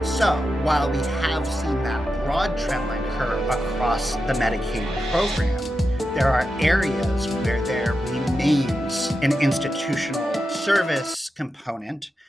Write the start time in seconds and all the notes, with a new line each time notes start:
Already playing: C2 G3 C4 D4 E4 E5
0.00 A4
0.20 shaker
0.83 B4
1.03 shaker
1.45 shaker
1.65 G4
2.07 D1 A3 F#4 D5
2.39 A4 F#5
2.69 C5, shaker
3.31 B4
3.52 shaker
4.14 F#4
4.34 shaker
4.55 reverse cymbal
4.76 shaker
4.96 F#4
5.28 shaker
5.38 G3 B3 E4 B4, kick, closed hi-hat, riser
5.58 closed hi-hat
5.62 closed hi-hat
5.65 closed hi-hat
5.79 kick, closed hi-hat
5.84 B4
6.00 A3 A4, closed hi-hat, shaker
6.09 G5
6.20 kick, closed hi-hat
6.41 closed hi-hat
6.62 G3 G4, kick, closed hi-hat
6.83 closed hi-hat, shaker
7.03 kick, closed hi-hat
7.24 closed hi-hat
7.28 closed hi-hat
7.31 closed hi-hat
7.45 A3 A4, kick, closed hi-hat
7.65 closed hi-hat, shaker
7.86 kick, closed hi-hat
8.07 closed hi-hat, shaker
8.27 F#3 F#4, kick, closed hi-hat
8.48 closed hi-hat
8.69 E4 E5, kick, closed hi-hat
8.89 closed hi-hat
8.93 closed hi-hat
8.96 closed hi-hat
9.10 kick, closed hi-hat
9.31 D4 D5, closed hi-hat, shaker
9.51 E4 E5, kick, closed hi-hat
9.72 closed hi-hat
9.93 kick, closed hi-hat
10.13 D4 D5, closed hi-hat, shaker
10.34 E4 E5, kick, closed hi-hat
10.55 kick, closed hi-hat
10.59 closed hi-hat
10.62 closed hi-hat
10.76 E4 E5, kick, closed hi-hat
10.96 kick, closed hi-hat, shaker